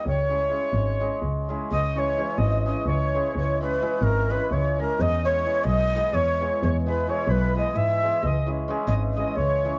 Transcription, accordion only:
\new Staff \with { instrumentName = "Accordion" } { \time 7/8 \key cis \minor \tempo 4 = 129 cis''2~ cis''8 r4 | dis''8 cis''4 dis''8 dis''8 cis''4 | cis''8 b'4 ais'8 b'8 cis''8 ais'8 | dis''8 cis''4 dis''4 cis''4 |
cis''8 b'8 cis''8 b'8 dis''8 e''4 | dis''8 r4 dis''8 dis''8 cis''4 | }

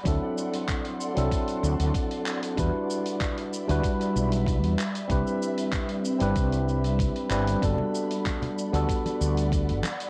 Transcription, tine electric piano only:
\new Staff \with { instrumentName = "Tine electric piano" } { \time 4/4 \key g \major \tempo 4 = 95 <fis c' d' e' a'>4.~ <fis c' d' e' a'>16 <fis c' d' e' a'>2~ <fis c' d' e' a'>16 | <g d' e' fis' b'>4.~ <g d' e' fis' b'>16 <g d' e' fis' b'>4.~ <g d' e' fis' b'>16 r8 | <c' d' e' g' b'>4.~ <c' d' e' g' b'>16 <c' d' e' g' b'>4.~ <c' d' e' g' b'>16 <c' d' e' g' b'>16 r16 | <g b d' fis' a'>4.~ <g b d' fis' a'>16 <g b d' fis' a'>4.~ <g b d' fis' a'>16 r8 | }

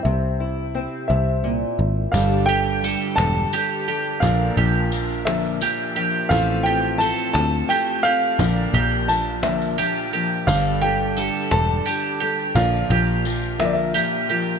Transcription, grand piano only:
\new Staff \with { instrumentName = "Grand piano" } { \time 6/8 \key g \dorian \tempo 4. = 58 r2. | <g,, g, g d' a' d''>2. | <bes,, bes, f d' bes' d''>2. | <a,, a, f c' a' c''>2. |
<bes,, bes, f d' bes' d''>2. | <g,, g, g d' a' d''>2. | <bes,, bes, f d' bes' d''>2. | }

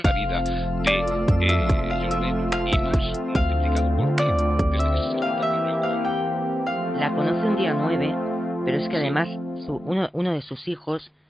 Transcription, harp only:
\new Staff \with { instrumentName = "Harp" } { \time 4/4 \key f \major \tempo 4 = 145 f''2 d''4. e''8 | r8 f''8 e''4 f''8 e''8 r4 | f''2 d''4. e''8 | r8 f''8 e''4 f''8 g''8 r4 |
f''2. r4 | r1 | }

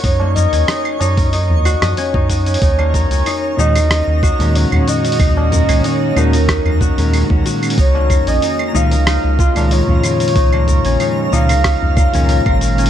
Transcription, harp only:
\new Staff \with { instrumentName = "Harp" } { \time 4/4 \key ees \minor \tempo 4 = 93 ees'16 bes16 bes'16 des'16 ees'16 r16 ees'16 bes'16 ees'16 r16 ges'16 ees''16 des'16 ees'16 ges'16 des'16 | ees'16 bes16 bes'16 des'16 ees'16 r16 ees'16 bes'16 ees'16 r16 ges'16 r8. ges'16 r16 | ees'16 bes16 bes'16 des'16 ees'16 r16 ees'16 bes'16 ees'16 r16 ges'16 r8. ges'16 r16 | ees'16 bes16 bes'16 des'16 ees'16 r16 ees'16 bes'16 ees'16 r16 f'16 r8. f'16 r16 |
ees'16 bes16 bes'16 des'16 ees'16 r16 ees'16 bes'16 ees'16 r16 f'16 des'16 bes'16 bes'16 bes'16 des'16 | }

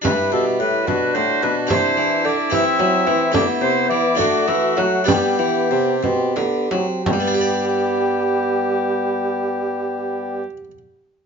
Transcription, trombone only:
\new Staff \with { instrumentName = "Trombone" } { \time 6/8 \key g \major \tempo 4. = 65 e'4. d'4.~ | d'4. c'4. | b4. a4. | b4. c'8 b8 c'8 |
b2.~ | b2. | }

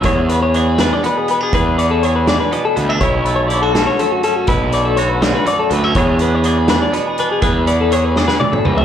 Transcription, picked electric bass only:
\new Staff \with { instrumentName = "Picked electric bass" } { \clef bass \time 6/8 \key e \mixolydian \tempo 4. = 81 e,2 r4 | e,2 r8 d,8 | b,,2 r4 | b,,2 r8 d,8 |
e,2 r4 | e,2 r8 cis,8 | }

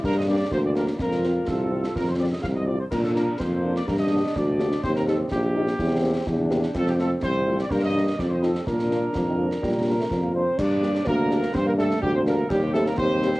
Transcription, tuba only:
\new Staff \with { instrumentName = "Tuba" } { \clef bass \time 2/4 \key g \minor \tempo 4 = 125 g,4 d,4 | f,4 c,4 | f,4 c,4 | bes,4 f,4 |
g,4 d,4 | ees,4 bes,,4 | e,4 e,4 | f,4 c,4 |
g,4 f,4 | bes,4 f,4 | bes,4 f,4 | g,4 d,4 |
g,4 d,4 | ees,4 ees,4 | }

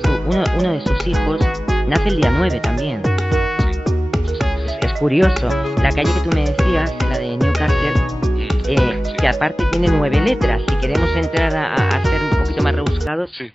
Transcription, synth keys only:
\new Staff \with { instrumentName = "Synth keys" } { \time 4/4 \key gis \minor \tempo 4 = 110 <gis dis' fis' ais' b'>2 <gis dis' fis' b'>8 <gis dis' fis' b'>4. | <dis dis' eis' fis' ais'>2 <dis dis' fis' ais'>8 <dis dis' fis' ais'>4. | <cis cis' e' gis'>2 <cis cis' e' gis'>8 <cis cis' e' gis'>4. | <b, b dis' g' gis'>2 <b, b dis' gis'>8 <b, b d' dis' gis'>4. |
<gis dis' fis' b'>2 <gis dis' fis' b'>8 <gis dis' fis' ais'>4. | <dis dis' fis' ais'>2 <dis dis' fis' ais'>8 <dis dis' e' fis' ais'>4. | }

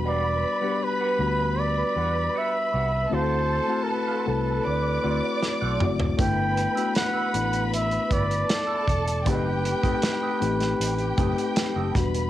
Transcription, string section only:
\new Staff \with { instrumentName = "String section" } { \time 4/4 \key b \phrygian \tempo 4 = 78 <b' b''>1 | <a' a''>2 <d'' d'''>2 | <b' b''>2. <a' a''>4 | <g' g''>2 <g' g''>4. <b' b''>8 | }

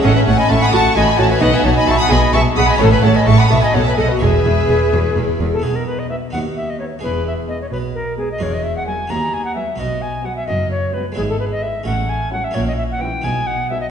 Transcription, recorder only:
\new Staff \with { instrumentName = "Recorder" } { \time 6/8 \key e \major \tempo 4. = 87 a'16 b'16 cis''16 dis''16 e''16 fis''16 fis''8 dis''8 cis''16 b'16 | b'16 b'16 cis''16 dis''16 e''16 fis''16 dis''8 e''8 fis''16 dis''16 | a'16 b'16 cis''16 dis''16 e''16 fis''16 e''16 dis''16 cis''16 b'16 a'16 fis'16 | gis'2~ gis'8 r16 a'16 |
\key b \major gis'16 ais'16 b'16 dis''16 e''8 fis''8 e''16 dis''16 cis''8 | b'8 e''8 dis''16 cis''16 b'8 ais'8 gis'16 dis''16 | cis''16 dis''16 e''16 fis''16 gis''8 ais''8 gis''16 fis''16 e''8 | dis''8 gis''8 fis''16 e''16 dis''8 cis''8 b'16 r16 |
\key e \major gis'16 a'16 b'16 dis''16 e''8 fis''8 gis''8 fis''16 e''16 | cis''16 dis''16 e''16 fis''16 g''8 gis''8 fis''8 e''16 dis''16 | }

